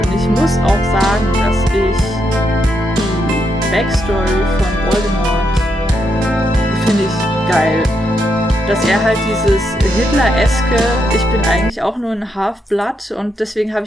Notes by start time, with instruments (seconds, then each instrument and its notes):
Already playing: clean electric guitar C4 E4 C5, string section A4
0.03 upright bass F1, steel-string acoustic guitar F3 A3 C4 F4 A4, string section C5 F5 C6, kick, closed hi-hat
0.35 steel-string acoustic guitar C4 F4 A4, closed hi-hat
0.68 steel-string acoustic guitar A3 C4 F4 A4, kick, closed hi-hat
1.00 steel-string acoustic guitar F3 A3 C4 F4 A4, snare, closed hi-hat
1.33 steel-string acoustic guitar A3 C4 F4 A4, closed hi-hat
1.65 steel-string acoustic guitar C4 F4 A4, kick, closed hi-hat
1.98 upright bass A1, steel-string acoustic guitar A2 E3 G3 C4 E4 A4, string section E5 G5, kick, closed hi-hat
2.31 steel-string acoustic guitar G3 C4 E4 A4, closed hi-hat
2.63 steel-string acoustic guitar G3 C4 E4 A4, kick, closed hi-hat
2.96 steel-string acoustic guitar A2 E3 G3 C4 E4 A4, snare, closed hi-hat
3.28 steel-string acoustic guitar G3 C4 E4 A4, clean electric guitar C5, closed hi-hat
3.61 steel-string acoustic guitar G3 C4 E4 A4, closed hi-hat
3.94 upright bass E1, steel-string acoustic guitar E3 G3 D4 E4 B4, string section B4 D6, kick, closed hi-hat
4.27 steel-string acoustic guitar D4 E4 B4, closed hi-hat
4.59 steel-string acoustic guitar G3 D4 E4 B4, kick, snare, closed hi-hat
4.91 steel-string acoustic guitar E3 G3 D4 E4 B4, snare, closed hi-hat
5.24 steel-string acoustic guitar G3 D4 E4 B4, closed hi-hat
5.56 steel-string acoustic guitar D4 E4 B4, kick, closed hi-hat
5.89 upright bass A1, steel-string acoustic guitar A2 E3 G3 C4 E4 A4, string section C5 A5 E6, kick, closed hi-hat
6.22 steel-string acoustic guitar G3 C4 E4 A4, closed hi-hat
6.54 steel-string acoustic guitar G3 C4 E4 A4, kick, closed hi-hat
6.86 steel-string acoustic guitar A2 E3 G3 C4 E4 A4, snare, closed hi-hat
7.19 steel-string acoustic guitar G3 C4 E4 A4, closed hi-hat
7.52 steel-string acoustic guitar G3 C4 E4 A4, closed hi-hat
7.84 upright bass A1, steel-string acoustic guitar A2 E3 A3 C4 E4 A4, string section E5 E6, kick, closed hi-hat
8.17 steel-string acoustic guitar A3 C4 E4 A4, closed hi-hat
8.49 steel-string acoustic guitar A3 C4 E4 A4, kick, closed hi-hat
8.82 steel-string acoustic guitar A2 E3 A3 C4 E4 A4, snare, closed hi-hat
9.15 steel-string acoustic guitar A3 C4 E4 A4, closed hi-hat
9.47 steel-string acoustic guitar A3 C4 E4 A4, kick, closed hi-hat
9.80 upright bass A1, clean electric guitar A2, string section C5 G5 A5 E6, kick, crash
10.13 clean electric guitar C4, closed hi-hat
10.46 clean electric guitar E4, kick, closed hi-hat
10.78 clean electric guitar G3, snare, closed hi-hat
11.11 clean electric guitar A4, closed hi-hat
11.43 clean electric guitar E4, closed hi-hat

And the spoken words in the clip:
Und ich muss auch sagen, dass ich die Backstory von Voldemort finde ich geil. Dass er halt dieses Hitler-eske, ich bin eigentlich auch nur ein Half-Blood und deswegen habe